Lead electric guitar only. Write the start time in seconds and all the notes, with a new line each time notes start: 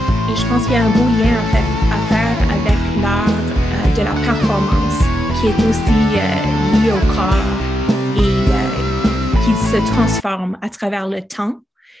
Already playing: C5
0.39 C#5
0.68 B4
0.82 A4
1.26 A4
4.16 F#5
4.30 E5
4.44 C5
5.03 C#5
5.31 B4
5.47 G4
5.89 A4
8.19 E5
9.36 B4
9.66 C#5
9.79 B4
9.94 A4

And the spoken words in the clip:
et je pense qu'il y a un beau lien à, faire avec l'art euh, de la performance qui est aussi euh, lié au corps et qui se transforme à travers le temps.